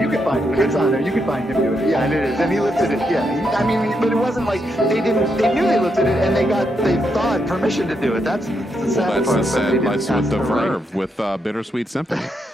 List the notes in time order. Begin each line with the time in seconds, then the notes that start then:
Already playing: F3 A3 E4 A4 C5 E5
0.16 D5
0.32 E2 D4 G4 A#4
0.57 A#3 D4 G4
0.73 E3 G3 D4
1.14 A1
1.55 F3 G3 A3 C#4 G4 C#5 E5
1.95 D2 C5 G5
2.36 F3 C4 D4 C5 F5 A5
2.76 A1 A4 C5 F5
3.01 G5
3.17 F3 C4 D4 A5
3.45 D5 F5 B5
3.58 B1
3.99 A3 B3 D4
4.38 E2
4.78 E3 G#3 C4 D4 G4 G#4 E5
5.17 A1 G4 C5 E5
5.43 C5 F5
5.60 G3 A3 C4
5.96 G4 C5 E5
6.01 E1 E2
6.22 D5
6.35 C5
6.41 G3 A3 C4
6.62 C5
6.78 D2 C4 A4
6.82 F4
7.04 C5
7.20 F3 C4 D4 F4 A4 D5
7.62 G2
8.02 F3 G3 A3 B3 E4
8.47 G2
8.74 A#3 A#4
8.85 G3 A3 B3 F#4
9.15 B3 F#4 G4 B4
9.27 D2 F#3 B3 F#4 G4 B4
9.56 C4 C5
9.68 G3 A3 B3 F#4 G4 B4
10.08 D2 D3
10.38 A#3 A#4
10.49 F3 C4 D4 E4